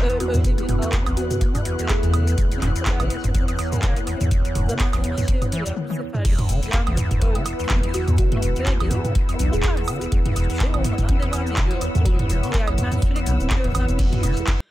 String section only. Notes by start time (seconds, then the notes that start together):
Already playing: E4 B4 F#5 E6
0.18 F#6
6.25 E4
6.39 F#5
6.46 E6
6.76 B4